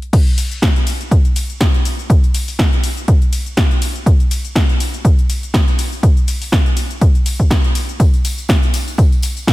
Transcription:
0.02 closed hi-hat soft
0.13 kick loud
0.13 closed hi-hat loud
0.13 crash loud
0.13 ride medium
0.13 shaker soft
0.27 closed hi-hat soft
0.27 shaker soft
0.38 open hi-hat loud
0.38 ride medium
0.38 shaker medium
0.52 closed hi-hat soft
0.52 shaker soft
0.62 kick loud
0.62 snare loud
0.62 closed hi-hat loud
0.62 ride medium
0.62 shaker soft
0.76 closed hi-hat soft
0.76 shaker soft
0.87 open hi-hat loud
0.87 ride medium
0.87 shaker medium
1.01 closed hi-hat soft
1.01 shaker soft
1.11 kick loud
1.11 closed hi-hat medium
1.11 ride medium
1.11 shaker soft
1.25 closed hi-hat soft
1.25 shaker soft
1.36 open hi-hat loud
1.36 ride medium
1.36 shaker medium
1.50 closed hi-hat soft
1.50 shaker soft
1.61 kick loud
1.61 snare loud
1.61 closed hi-hat loud
1.61 ride medium
1.61 shaker soft
1.74 closed hi-hat soft
1.74 shaker soft
1.85 open hi-hat loud
1.85 ride medium
1.85 shaker medium
1.99 shaker soft
2.10 kick loud
2.10 closed hi-hat medium
2.10 ride medium
2.10 shaker soft
2.24 closed hi-hat soft
2.24 shaker soft
2.35 open hi-hat loud
2.35 ride medium
2.35 shaker medium
2.48 open hi-hat medium
2.48 shaker soft
2.59 kick loud
2.59 snare loud
2.59 closed hi-hat medium
2.59 ride medium
2.59 shaker soft
2.73 closed hi-hat soft
2.73 shaker soft
2.84 open hi-hat loud
2.84 ride medium
2.84 shaker medium
2.97 closed hi-hat soft
2.97 shaker soft
3.08 kick loud
3.08 closed hi-hat medium
3.08 ride medium
3.08 shaker soft
3.22 closed hi-hat soft
3.22 shaker soft
3.33 open hi-hat loud
3.33 ride medium
3.33 shaker medium
3.46 closed hi-hat soft
3.46 shaker soft
3.57 kick loud
3.57 snare loud
3.57 closed hi-hat loud
3.57 ride medium
3.57 shaker soft
3.71 closed hi-hat soft
3.71 shaker soft
3.82 open hi-hat loud
3.82 ride medium
3.82 shaker medium
3.96 closed hi-hat soft
3.96 shaker soft
4.06 kick loud
4.06 closed hi-hat medium
4.06 ride medium
4.06 shaker soft
4.20 closed hi-hat soft
4.20 shaker soft
4.31 open hi-hat loud
4.31 ride medium
4.31 shaker medium
4.45 closed hi-hat soft
4.45 shaker soft
4.55 kick loud
4.55 snare loud
4.55 closed hi-hat medium
4.55 ride medium
4.55 shaker soft
4.69 closed hi-hat soft
4.69 shaker soft
4.80 open hi-hat loud
4.80 ride medium
4.80 shaker medium
4.94 closed hi-hat soft
4.94 shaker soft
5.05 kick loud
5.05 closed hi-hat medium
5.05 ride medium
5.05 shaker soft
5.19 closed hi-hat soft
5.19 shaker soft
5.30 open hi-hat loud
5.30 ride medium
5.30 shaker medium
5.43 closed hi-hat soft
5.43 shaker soft
5.54 kick loud
5.54 snare loud
5.54 closed hi-hat medium
5.54 ride medium
5.54 shaker soft
5.68 closed hi-hat soft
5.68 shaker soft
5.79 open hi-hat loud
5.79 ride medium
5.79 shaker medium
5.92 shaker soft
6.03 kick loud
6.03 closed hi-hat medium
6.03 ride medium
6.03 shaker soft
6.17 closed hi-hat soft
6.17 shaker soft
6.28 open hi-hat loud
6.28 ride medium
6.28 shaker medium
6.42 open hi-hat medium
6.42 shaker soft
6.52 kick loud
6.52 snare loud
6.52 ride medium
6.52 shaker soft
6.66 closed hi-hat soft
6.66 shaker soft
6.77 open hi-hat loud
6.77 ride medium
6.77 shaker medium
6.91 closed hi-hat soft
6.91 shaker soft
7.01 kick loud
7.01 closed hi-hat medium
7.01 ride medium
7.01 shaker soft
7.15 closed hi-hat soft
7.15 shaker soft
7.26 open hi-hat loud
7.26 ride medium
7.26 shaker medium
7.40 kick medium
7.40 shaker soft
7.51 kick loud
7.51 snare loud
7.51 closed hi-hat medium
7.51 ride medium
7.51 shaker soft
7.64 closed hi-hat soft
7.64 shaker soft
7.75 open hi-hat loud
7.75 ride medium
7.75 shaker medium
7.89 closed hi-hat soft
7.89 shaker soft
8.00 kick loud
8.00 closed hi-hat medium
8.00 ride medium
8.00 tambourine soft
8.00 shaker soft
8.14 closed hi-hat soft
8.14 tambourine soft
8.14 shaker soft
8.25 open hi-hat loud
8.25 ride medium
8.25 tambourine medium
8.25 shaker medium
8.38 closed hi-hat soft
8.38 tambourine soft
8.38 shaker soft
8.48 kick loud
8.48 snare loud
8.48 closed hi-hat medium
8.48 ride medium
8.48 tambourine medium
8.48 shaker soft
8.62 closed hi-hat soft
8.62 tambourine soft
8.62 shaker soft
8.74 open hi-hat loud
8.74 ride medium
8.74 tambourine medium
8.74 shaker medium
8.88 closed hi-hat soft
8.88 tambourine soft
8.88 shaker soft
8.98 kick loud
8.98 closed hi-hat medium
8.98 ride medium
8.98 tambourine medium
8.98 shaker soft
9.12 closed hi-hat soft
9.12 tambourine soft
9.12 shaker soft
9.22 open hi-hat loud
9.22 ride medium
9.22 tambourine medium
9.22 shaker medium
9.37 closed hi-hat soft
9.37 tambourine soft
9.37 shaker soft
9.47 kick loud
9.47 snare loud
9.47 closed hi-hat medium
9.47 ride medium
9.47 tambourine medium
9.47 shaker soft

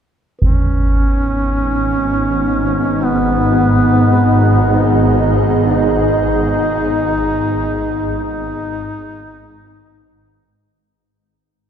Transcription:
0.39 10.96 G#1 medium
0.39 10.96 G#2 medium
0.39 10.83 B3 medium
0.39 3.06 C#4 medium
0.39 10.85 B4 medium
0.39 concert bass drum medium
0.74 10.83 D#4 medium
2.03 10.83 D#5 medium
3.05 5.36 B3 medium
3.32 10.84 G#4 medium
5.65 8.20 D#4 loud
8.24 10.15 D#4 loud

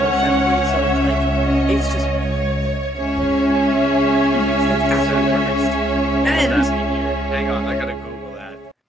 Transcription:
0.00 2.63 C#2 medium
0.00 2.16 C#4 medium
0.00 2.16 C#5 medium
0.00 0.67 F#5 medium
0.70 1.44 E5 soft
1.44 2.20 D#5 soft
2.21 2.95 C#5 soft
2.96 7.76 C#2 medium
2.96 7.75 C#4 medium
2.96 7.76 C#4 medium
2.96 7.77 G#4 soft
2.96 7.77 C#5 soft
2.96 7.75 E5 soft

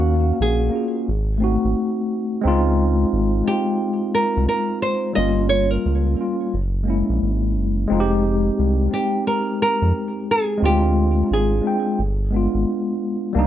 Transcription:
0.00 0.33 D#2 medium
0.00 0.51 A#3 loud
0.00 0.52 C#4 medium
0.00 0.42 F#4 medium
0.00 0.54 F#4 loud
0.00 0.53 F5 medium
0.40 0.70 A#1 medium
0.40 1.39 G#4 medium
0.69 1.05 A#3 medium
0.69 1.06 C#4 medium
0.69 1.07 F4 medium
0.75 1.08 G#4 medium
1.08 1.58 G#1 loud
1.38 2.22 A3 medium
1.38 2.23 C4 medium
1.42 2.24 D#4 medium
1.42 2.25 F#4 loud
1.65 1.75 G#1 medium
2.41 3.06 C#2 loud
2.41 3.25 G#3 loud
2.41 3.26 C4 loud
2.45 3.27 D#4 loud
2.45 3.28 F4 loud
3.13 3.43 G#1 loud
3.44 4.51 G#3 medium
3.44 4.52 C4 medium
3.44 4.53 D#4 medium
3.44 4.14 G4 medium
3.50 4.54 F4 medium
4.15 4.47 A#4 medium
4.37 4.48 C2 loud
4.49 4.80 A#4 medium
4.82 5.15 C5 medium
5.13 5.97 G3 medium
5.13 5.98 A#3 medium
5.13 5.47 D#5 loud
5.17 5.78 G1 loud
5.17 5.99 C#4 medium
5.17 6.00 F4 medium
5.49 5.70 C#5 medium
5.70 7.07 A#4 medium
5.86 6.16 C#2 loud
6.15 6.51 G3 medium
6.15 6.52 A#3 medium
6.19 6.53 C#4 medium
6.19 6.54 F4 medium
6.54 7.03 F#1 loud
6.84 7.67 G#3 medium
6.84 7.68 A#3 medium
6.88 7.69 C#4 medium
6.88 7.70 E4 medium
7.09 7.20 A#1 medium
7.22 7.58 G#1 medium
7.57 7.86 F#1 medium
7.88 8.51 F1 loud
7.88 8.71 G#3 loud
7.88 8.72 C4 loud
7.92 8.73 D#4 loud
7.92 8.00 F4 loud
8.00 8.77 G4 loud
8.59 8.89 C2 loud
8.88 9.96 G#3 medium
8.88 9.98 C4 medium
8.93 9.98 D#4 medium
8.93 9.27 G4 loud
8.93 10.00 G4 medium
9.27 9.61 A#4 loud
9.62 10.31 A#4 loud
9.82 9.93 F2 medium
10.31 10.64 G#4 medium
10.58 11.42 G#3 loud
10.58 11.43 C4 medium
10.62 11.23 D2 loud
10.62 11.44 D4 medium
10.62 11.45 F4 loud
10.62 11.28 G4 medium
11.31 11.61 G#1 loud
11.31 12.30 G#4 medium
11.62 11.97 G#3 medium
11.62 11.98 C4 medium
11.62 11.99 D4 medium
11.67 12.00 G5 medium
11.99 12.49 G1 loud
12.31 13.14 G#3 medium
12.31 13.14 B3 medium
12.31 13.15 D4 medium
12.37 13.16 F4 medium
12.54 12.65 G#1 medium
13.33 13.47 C2 medium
13.33 13.47 G3 loud
13.33 13.47 A#3 loud
13.33 13.47 D4 loud
13.39 13.47 D#4 loud

